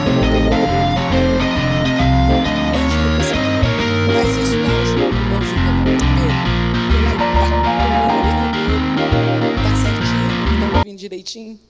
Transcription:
Already playing: lead electric guitar C#5
0.06 upright bass C2, overdriven electric guitar F2 C3, tonewheel organ A3 C4 D#4 G4
0.21 upright bass A1, overdriven electric guitar F2 C3, lead electric guitar D#5
0.50 overdriven electric guitar F2 C3, tonewheel organ A3 C4 D#4 A4, lead electric guitar F5
0.66 upright bass F1, overdriven electric guitar F2 D3
0.96 overdriven electric guitar F2 C3, lead electric guitar C#5
1.10 upright bass F1, overdriven electric guitar F2 C3, tonewheel organ A3 C4 D#4 G4, lead electric guitar C5
1.40 overdriven electric guitar F2 C3, lead electric guitar D#5
1.55 upright bass F1, overdriven electric guitar F2 D3
1.84 overdriven electric guitar F2 C3, lead electric guitar D#5
1.99 upright bass C2, overdriven electric guitar F2 C3, lead electric guitar F5
2.28 overdriven electric guitar F2 C3, tonewheel organ A3 C4 D#4 G4
2.45 upright bass D2, overdriven electric guitar F2 D3, lead electric guitar D#5
2.74 overdriven electric guitar F2 C3, lead electric guitar C#5
2.89 upright bass D#2, overdriven electric guitar D#3 A#3
3.18 overdriven electric guitar D#3 A#3, tonewheel organ A#3 C#4 F4 G4
3.33 upright bass G2, overdriven electric guitar D#3 C4, lead electric guitar D#5
3.62 upright bass A#2, overdriven electric guitar D#3 A#3, lead electric guitar C#5
3.78 upright bass G2, overdriven electric guitar D#3 A#3, lead electric guitar A#4
4.07 overdriven electric guitar D#3 A#3, tonewheel organ A#3 C#4 F4 G4
4.23 upright bass A1, overdriven electric guitar D#3 C4
4.52 overdriven electric guitar D#3 A#3
4.67 upright bass A#1, overdriven electric guitar A#2 F3
4.96 overdriven electric guitar A#2 F3, tonewheel organ C4 D4 F4 G#4
5.11 upright bass A#1, overdriven electric guitar A#2 G3
5.41 overdriven electric guitar A#2 F3
5.56 upright bass F1, overdriven electric guitar F2 C3
5.84 overdriven electric guitar F2 C3, tonewheel organ C4 D#4 G4 A4
6.00 upright bass C2, overdriven electric guitar F2 D3
6.29 overdriven electric guitar F2 C3
6.45 upright bass A#1, overdriven electric guitar A#2 F3
6.74 overdriven electric guitar A#2 F3
6.89 upright bass D2, overdriven electric guitar A#2 G3
7.16 upright bass F2, overdriven electric guitar A#2 F3, upright piano A5
7.20 upright piano D5 A#5
7.33 upright bass D2, overdriven electric guitar A#2 F3, upright piano D5 A#5
7.51 upright piano D5 A#5
7.63 overdriven electric guitar A#2 F3, upright piano F5 G#5
7.78 upright bass D2, overdriven electric guitar A#2 G3, upright piano F5 G#5
7.94 upright piano F5 G#5
8.07 overdriven electric guitar A#2 F3, tonewheel organ A#3 C#4 D#4 F4 G4, upright piano G5 A#5
8.23 upright bass D#2, overdriven electric guitar D#3 A#3
8.53 overdriven electric guitar D#3 A#3
8.67 upright bass D#2, overdriven electric guitar D#3 C4
8.95 overdriven electric guitar D#3 A#3, tonewheel organ A#3 C#4 D#4 F4 G4
9.12 upright bass A#2, overdriven electric guitar D#3 A#3
9.41 overdriven electric guitar D#3 A#3
9.57 upright bass G#1, overdriven electric guitar D#3 C4
9.84 overdriven electric guitar D#3 A#3
10.00 upright bass A#1, overdriven electric guitar A#2 F3
10.29 overdriven electric guitar A#2 F3
10.45 upright bass D2, overdriven electric guitar A#2 G3
10.72 upright bass F2, overdriven electric guitar A#2 F3, tonewheel organ A#3 C4 D4 F4 G#4, upright piano D5 A5
10.76 upright piano A#5

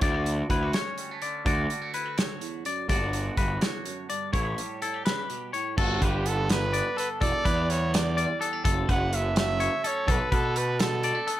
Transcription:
0.01 picked electric bass D2, clean electric guitar D2 E4 D5, kick, closed hi-hat
0.14 clean electric guitar F#4
0.26 clean electric guitar A3, closed hi-hat
0.49 picked electric bass D2, clean electric guitar E4 B4, kick, closed hi-hat
0.63 clean electric guitar F#4
0.73 clean electric guitar C#4 C#5, snare, closed hi-hat
0.98 clean electric guitar G3, closed hi-hat
1.11 clean electric guitar A3
1.22 clean electric guitar D3 D5, closed hi-hat
1.46 picked electric bass D2, clean electric guitar D2 F#4 D5, kick, closed hi-hat
1.70 clean electric guitar G3, closed hi-hat
1.82 clean electric guitar A3
1.94 clean electric guitar E4 B4, closed hi-hat
2.06 clean electric guitar F#4
2.18 clean electric guitar D2 C#5, snare, closed hi-hat
2.41 clean electric guitar E2, closed hi-hat
2.65 clean electric guitar F#2 D5, closed hi-hat
2.89 picked electric bass G1, clean electric guitar G2 D3 B3 D4 F#4 D5, kick, closed hi-hat
3.13 clean electric guitar B3, closed hi-hat
3.37 picked electric bass G1, clean electric guitar F#4 B4, kick, closed hi-hat
3.61 clean electric guitar E2 C#5, snare, closed hi-hat
3.85 clean electric guitar F#2, closed hi-hat
4.10 clean electric guitar G2 D5, closed hi-hat
4.33 picked electric bass A1, clean electric guitar A2 E4 C#5, kick, closed hi-hat
4.45 clean electric guitar G4
4.58 clean electric guitar G3, closed hi-hat
4.82 clean electric guitar E4 A4, closed hi-hat
4.94 clean electric guitar G4
5.05 clean electric guitar C#3 B4, snare, closed hi-hat
5.29 clean electric guitar B2, closed hi-hat
5.53 clean electric guitar A2 C#5, closed hi-hat
5.77 picked electric bass G1, clean electric guitar G2 A4, trumpet F#4, kick, crash
6.02 picked electric bass G1, clean electric guitar D3 B4, trumpet G4, kick, closed hi-hat
6.26 clean electric guitar B3, trumpet A4, closed hi-hat
6.49 clean electric guitar D3, trumpet B4, snare, closed hi-hat
6.73 clean electric guitar B3 D5, closed hi-hat
6.97 clean electric guitar D4 A4, trumpet B4, closed hi-hat
7.20 picked electric bass E1, clean electric guitar E2 A4, trumpet D5, kick, closed hi-hat
7.44 picked electric bass E2, clean electric guitar E3 B4, kick, closed hi-hat
7.69 clean electric guitar G3, trumpet C#5, closed hi-hat
7.92 clean electric guitar E3, trumpet D5, snare, closed hi-hat
8.16 clean electric guitar G3 D5, closed hi-hat
8.39 clean electric guitar B3 A4, closed hi-hat
8.53 clean electric guitar D4
8.64 picked electric bass F#1, clean electric guitar F#2 A4, kick, closed hi-hat
8.88 picked electric bass F#1, clean electric guitar F#3 B4, trumpet F#5, kick, closed hi-hat
9.12 clean electric guitar A3, trumpet E5, closed hi-hat
9.36 clean electric guitar F#3, trumpet E5, snare, closed hi-hat
9.60 clean electric guitar A3 C#5, closed hi-hat
9.84 clean electric guitar C#4 A4, trumpet C#5, closed hi-hat
10.06 picked electric bass B1, clean electric guitar B2 A4, kick, closed hi-hat
10.10 trumpet B4
10.31 picked electric bass B2, clean electric guitar D3 B4, trumpet A4, kick, closed hi-hat
10.55 clean electric guitar A3, trumpet B4, closed hi-hat
10.79 clean electric guitar D3, trumpet A4, snare, closed hi-hat
11.03 clean electric guitar G3 D5, closed hi-hat
11.15 clean electric guitar A3
11.27 clean electric guitar B3 A4, closed hi-hat

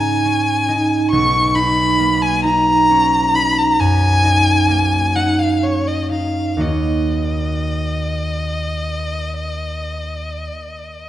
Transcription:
Already playing: harp G#2 C#4 D#4, violin G#5
0.25 harp C#4
0.68 harp D#4
1.11 harp B1, violin C#6
1.55 harp D#4, violin B5
1.99 harp A#3
2.22 violin G#5
2.44 harp D#4, violin A#5
2.90 harp C#4
3.34 harp D#4, violin B5
3.58 violin A#5
3.79 harp F#2, violin G#5
4.23 harp D#4
4.68 harp A#3
5.15 harp D#4, violin F#5
5.39 violin F5
5.63 harp C#4, violin C#5
5.87 violin D#5
6.11 harp D#4, violin F5
6.57 harp D#2 A#3 D#4 F#4 C#5
6.61 violin D#5

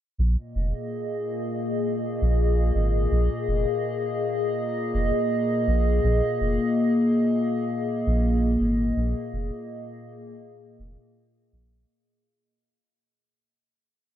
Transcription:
0.18 sub bass A#1, ambient pad A#2
0.37 ambient pad A#3 D#5
0.55 sub bass F1, ambient pad G#4
2.21 sub bass A#1
2.75 sub bass G#1
3.11 sub bass A#1
3.48 sub bass F1
4.94 sub bass F1
5.67 sub bass A#1
6.04 sub bass A#1
6.40 sub bass F1
8.07 sub bass A#1
8.60 sub bass G#1
8.96 sub bass A#1
9.33 sub bass F1
10.79 sub bass F1
11.52 sub bass A#1

